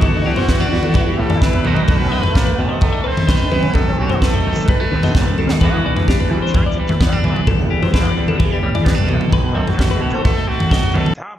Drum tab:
SD |----o-------o---|----o-------o---|----o-------o--o|----o-------o---|
T1 |----------------|----------------|--------------o-|----------------|
T2 |-------o---o--oo|-----------o--oo|-------o---o----|-----------o--oo|
FT |o--o-o--o--o-o--|o--o-o--o--o-o--|o--o-o--o--o-o--|o--o-o--o--o-o--|
BD |o---o---o---o---|o---o---o---o---|o---o---o---o---|o---o---o---o---|

SD |----o-------o---|----o-------o---|
T1 |----------------|----------------|
T2 |-------o---o--oo|-----------o--oo|
FT |o--o-o--o--o-o--|o--o-o--o--o-o--|
BD |o---o---o---o---|o---o---o---o---|